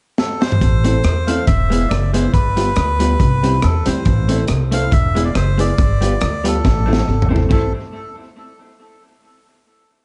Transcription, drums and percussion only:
0.18 snare medium
0.42 snare medium
0.52 mid tom medium
0.61 kick loud
0.61 closed hi-hat medium
0.84 closed hi-hat medium
1.04 cross-stick medium
1.04 closed hi-hat medium
1.28 closed hi-hat medium
1.47 kick loud
1.47 closed hi-hat medium
1.72 closed hi-hat medium
1.91 cross-stick loud
1.91 closed hi-hat medium
2.14 closed hi-hat medium
2.34 kick loud
2.34 closed hi-hat medium
2.57 closed hi-hat medium
2.76 cross-stick loud
2.76 closed hi-hat medium
3.00 closed hi-hat medium
3.20 kick loud
3.20 closed hi-hat medium
3.44 closed hi-hat medium
3.62 cross-stick loud
3.62 closed hi-hat medium
3.86 closed hi-hat medium
4.05 kick medium
4.05 closed hi-hat medium
4.29 closed hi-hat medium
4.47 cross-stick medium
4.47 closed hi-hat medium
4.72 closed hi-hat loud
4.92 kick loud
4.92 closed hi-hat medium
5.16 closed hi-hat medium
5.35 cross-stick loud
5.35 closed hi-hat medium
5.59 closed hi-hat medium
5.78 kick loud
5.78 closed hi-hat medium
6.02 closed hi-hat medium
6.21 cross-stick loud
6.21 closed hi-hat medium
6.45 closed hi-hat loud
6.65 kick loud
6.65 snare medium
6.93 snare medium
7.22 floor tom medium
7.36 floor tom medium
7.51 kick medium
7.51 crash medium

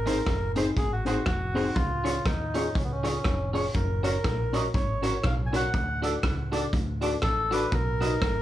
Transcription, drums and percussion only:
0.07 closed hi-hat medium
0.26 kick loud
0.26 cross-stick loud
0.26 closed hi-hat medium
0.56 closed hi-hat medium
0.77 kick loud
0.77 closed hi-hat medium
1.06 closed hi-hat medium
1.26 kick loud
1.26 cross-stick loud
1.26 closed hi-hat medium
1.56 open hi-hat soft
1.76 kick loud
1.76 closed hi-hat medium
2.06 closed hi-hat medium
2.26 kick loud
2.26 cross-stick loud
2.26 closed hi-hat medium
2.54 closed hi-hat medium
2.75 kick loud
2.75 closed hi-hat medium
3.05 closed hi-hat medium
3.24 kick loud
3.24 cross-stick medium
3.24 closed hi-hat medium
3.55 open hi-hat medium
3.74 kick loud
3.74 closed hi-hat medium
4.04 closed hi-hat loud
4.24 kick loud
4.24 cross-stick loud
4.24 closed hi-hat medium
4.54 closed hi-hat medium
4.74 kick loud
4.74 closed hi-hat medium
5.03 closed hi-hat medium
5.24 kick loud
5.24 cross-stick loud
5.24 closed hi-hat medium
5.54 closed hi-hat medium
5.74 kick loud
5.74 closed hi-hat medium
6.03 closed hi-hat medium
6.23 kick loud
6.23 cross-stick loud
6.23 closed hi-hat medium
6.53 closed hi-hat medium
6.73 kick loud
6.73 closed hi-hat medium
7.02 closed hi-hat medium
7.22 kick loud
7.22 cross-stick loud
7.22 closed hi-hat medium
7.52 closed hi-hat medium
7.72 kick loud
7.72 closed hi-hat medium
8.02 closed hi-hat loud
8.22 kick loud
8.22 cross-stick loud
8.22 closed hi-hat medium

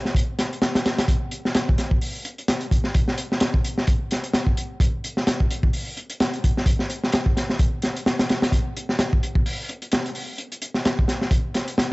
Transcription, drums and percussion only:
0.05 snare soft
0.15 kick medium
0.15 closed hi-hat medium
0.39 snare medium
0.39 closed hi-hat medium
0.53 closed hi-hat soft
0.62 snare loud
0.62 closed hi-hat medium
0.75 snare loud
0.75 closed hi-hat medium
0.86 snare medium
0.86 closed hi-hat medium
0.98 snare loud
0.98 closed hi-hat medium
1.08 kick loud
1.08 closed hi-hat medium
1.31 closed hi-hat medium
1.45 snare soft
1.55 snare loud
1.55 closed hi-hat medium
1.69 kick loud
1.78 snare soft
1.78 closed hi-hat medium
1.91 kick medium
2.02 open hi-hat medium
2.25 closed hi-hat medium
2.38 closed hi-hat soft
2.48 snare loud
2.48 closed hi-hat medium
2.61 closed hi-hat soft
2.71 kick loud
2.71 closed hi-hat medium
2.84 snare soft
2.94 kick loud
2.94 closed hi-hat medium
3.08 snare soft
3.18 closed hi-hat medium
3.32 snare medium
3.40 snare loud
3.40 closed hi-hat medium
3.54 kick medium
3.64 closed hi-hat medium
3.78 snare medium
3.87 kick loud
3.87 closed hi-hat medium
4.11 snare soft
4.11 closed hi-hat medium
4.24 closed hi-hat soft
4.34 snare loud
4.34 closed hi-hat medium
4.47 kick medium
4.57 closed hi-hat medium
4.80 kick loud
4.80 closed hi-hat medium
5.04 closed hi-hat medium
5.17 snare soft
5.27 snare loud
5.27 closed hi-hat medium
5.40 kick medium
5.51 closed hi-hat medium
5.63 kick loud
5.73 open hi-hat medium
5.97 closed hi-hat medium
6.10 closed hi-hat soft
6.20 snare loud
6.20 closed hi-hat medium
6.34 closed hi-hat soft
6.44 kick loud
6.44 closed hi-hat medium
6.57 snare soft
6.66 kick loud
6.66 closed hi-hat medium
6.79 snare soft
6.90 closed hi-hat medium
7.04 snare soft
7.12 snare loud
7.12 closed hi-hat medium
7.26 kick loud
7.37 snare medium
7.37 closed hi-hat medium
7.50 snare soft
7.59 kick loud
7.59 closed hi-hat medium
7.82 snare medium
7.82 closed hi-hat medium
7.96 closed hi-hat soft
8.06 snare loud
8.06 closed hi-hat medium
8.19 snare loud
8.19 closed hi-hat medium
8.29 snare loud
8.29 closed hi-hat medium
8.42 snare loud
8.42 closed hi-hat medium
8.52 kick loud
8.52 closed hi-hat medium
8.77 closed hi-hat medium
8.89 snare medium
8.99 snare loud
8.99 closed hi-hat loud
9.13 kick loud
9.23 closed hi-hat medium
9.35 kick loud
9.46 open hi-hat medium
9.69 closed hi-hat medium
9.82 closed hi-hat soft
9.92 snare loud
9.92 closed hi-hat medium
10.06 closed hi-hat soft
10.15 open hi-hat medium
10.38 closed hi-hat medium
10.52 closed hi-hat soft
10.62 closed hi-hat medium
10.74 snare soft
10.85 snare loud
10.85 closed hi-hat loud
10.99 kick medium
11.08 snare medium
11.08 closed hi-hat medium
11.22 snare soft
11.31 kick loud
11.31 closed hi-hat medium
11.54 snare soft
11.54 closed hi-hat medium
11.68 closed hi-hat soft
11.78 snare loud
11.78 closed hi-hat medium

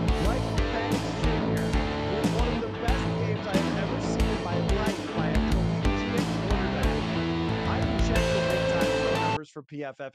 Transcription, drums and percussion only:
0.08 kick loud
0.25 kick loud
0.25 crash medium
0.58 kick loud
0.92 snare loud
0.92 crash medium
1.24 kick loud
1.57 crash medium
1.73 kick loud
2.24 snare loud
2.24 crash medium
2.39 kick loud
2.88 kick loud
2.88 crash medium
3.54 snare loud
3.54 crash medium
4.20 kick loud
4.20 crash medium
4.69 kick loud
4.86 snare loud
4.86 crash medium
5.35 kick loud
5.52 kick loud
5.52 crash medium
5.85 kick loud
6.18 snare loud
6.18 crash medium
6.51 kick loud
6.83 kick loud
6.83 crash medium
7.49 high tom medium
7.66 mid tom medium
7.82 mid tom medium
7.99 kick medium
8.16 kick loud
8.16 crash loud
8.16 crash medium
8.50 crash medium
8.81 snare loud
8.81 crash medium
9.15 crash medium

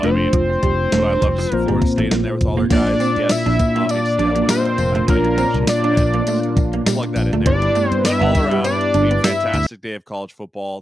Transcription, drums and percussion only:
0.03 closed hi-hat medium
0.33 kick loud
0.33 closed hi-hat loud
0.63 kick medium
0.63 closed hi-hat medium
0.92 snare loud
0.92 closed hi-hat medium
1.22 kick medium
1.22 closed hi-hat medium
1.52 closed hi-hat medium
1.68 closed hi-hat soft
1.82 kick medium
1.82 closed hi-hat medium
1.98 closed hi-hat medium
2.11 snare loud
2.11 closed hi-hat medium
2.41 kick medium
2.41 closed hi-hat medium
2.70 kick loud
2.70 closed hi-hat medium
2.70 crash medium
2.70 tambourine soft
2.87 closed hi-hat soft
3.00 closed hi-hat medium
3.00 tambourine soft
3.16 closed hi-hat soft
3.29 snare loud
3.29 closed hi-hat medium
3.29 tambourine medium
3.46 closed hi-hat medium
3.59 kick medium
3.59 closed hi-hat medium
3.59 tambourine soft
3.76 closed hi-hat medium
3.89 closed hi-hat medium
3.89 tambourine soft
4.06 closed hi-hat soft
4.19 closed hi-hat medium
4.36 closed hi-hat medium
4.49 snare loud
4.49 closed hi-hat medium
4.49 tambourine medium
4.65 closed hi-hat soft
4.78 closed hi-hat medium
4.78 tambourine soft
4.95 closed hi-hat soft
5.08 kick loud
5.08 closed hi-hat loud
5.08 tambourine soft
5.25 closed hi-hat soft
5.38 closed hi-hat medium
5.38 tambourine medium
5.54 closed hi-hat medium
5.67 snare loud
5.67 closed hi-hat medium
5.67 tambourine medium
5.84 closed hi-hat soft
5.97 kick medium
5.97 closed hi-hat medium
5.97 tambourine soft
6.14 closed hi-hat medium
6.27 closed hi-hat medium
6.27 tambourine soft
6.43 closed hi-hat soft
6.57 kick loud
6.57 closed hi-hat medium
6.57 tambourine soft
6.73 closed hi-hat medium
6.86 snare loud
6.86 closed hi-hat medium
6.86 tambourine medium
7.03 closed hi-hat soft
7.16 closed hi-hat medium
7.16 tambourine soft
7.33 closed hi-hat soft
7.46 kick loud
7.46 closed hi-hat medium
7.62 closed hi-hat medium
7.75 closed hi-hat medium
7.75 tambourine medium
7.92 closed hi-hat medium
8.05 snare loud
8.05 closed hi-hat medium
8.05 tambourine medium
8.22 closed hi-hat soft
8.35 kick medium
8.35 closed hi-hat medium
8.35 tambourine soft
8.51 closed hi-hat medium
8.64 closed hi-hat medium
8.64 tambourine medium
8.81 closed hi-hat soft
8.94 closed hi-hat medium
8.94 tambourine soft
9.11 closed hi-hat medium
9.24 snare loud
9.24 closed hi-hat medium
9.24 tambourine medium
9.41 closed hi-hat soft
9.54 closed hi-hat medium
9.54 tambourine soft

